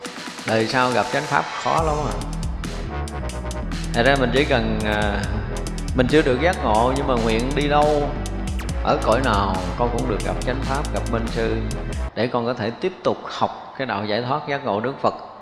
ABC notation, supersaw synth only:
X:1
M:4/4
L:1/8
Q:"Swing 16ths" 1/4=139
K:Em
V:1 name="Supersaw synth"
[B,B]2 [B,B]2 [B,B] [B,B] z2 | z8 | z8 | z8 |
z8 | z8 | z8 |]